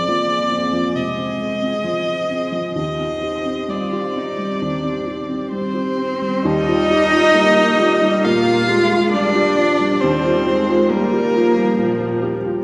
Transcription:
Already playing: F2 C4 G#4 C5 D5 G#5
0.08 F3 A#3
0.30 G#4
0.52 C4
0.73 F3
0.95 C3 G#3 D#5
1.18 C4
1.40 G#4
1.62 C4
1.84 F3 C4
2.07 G#4
2.30 C4
2.52 F3
2.76 D#2 C4 G4 C5 D#5
2.99 C4
3.23 G4
3.46 C4
3.68 G3 F4 D5
3.93 G4
4.16 C4 D#4
4.39 G3
4.61 D#2 D4
4.84 C4
5.06 C4 G4
5.30 C4
5.52 G3 C4 C5
5.75 G4
5.98 C4
6.22 G3
6.42 D#2 G3 D#4 F4 G4 A#4 D#5
6.67 F4
6.90 G4
7.13 F4
7.34 G3 A#3
7.58 G4
7.79 G3 F4
8.02 G3
8.23 A#2 A#3 F4 F5
8.46 F4
8.68 G#3 G4
8.90 F4
9.11 G3 D4 D5
9.35 G4
9.57 F3 F4
9.80 G3
10.00 D#2 G3 C4 F4 G4 A#4 C5
10.25 F4
10.46 G#3 G4
10.69 F4
10.90 G3 A#3 A#4
11.13 G4
11.35 F3 F4
11.56 G3
11.79 A#2
12.01 F4
12.23 G4
12.45 F4

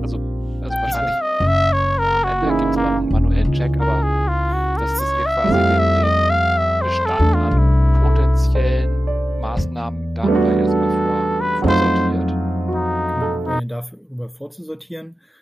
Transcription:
Already playing: A#1 G3 A#3 C4 D4 F4 G4 A#4
0.70 G5
0.93 F5
1.08 muted upright bass stroke
1.21 D#5
1.40 F#1
1.47 E5
1.72 C#5
1.99 A#4
2.24 F#4
2.42 E3 A#3 C#4 D#4
2.47 E4 G#4
2.77 A#3
3.11 E1
3.45 C#2
3.80 A#4
4.03 G#4
4.28 F4
4.53 F#4
4.77 A#4
4.99 C#5
5.26 E5
5.44 G3 A3
5.48 F2 C4 E4 F5
5.54 G4
5.79 E5
6.03 D#5
6.30 F5
6.57 E5
6.82 C5
7.06 A4
7.19 E2 A3 D4
7.34 F4
7.51 C2
7.58 E4
8.03 A4
8.55 C5
9.07 D5
9.57 E2
10.23 G3 A3
10.28 B3 D4
10.35 F#4
10.67 A4
11.41 B4
11.62 F2 F#3 A3 C4
11.66 D#4 F4 C5
12.68 F#4
12.75 D#4
13.21 A4
13.47 D#4

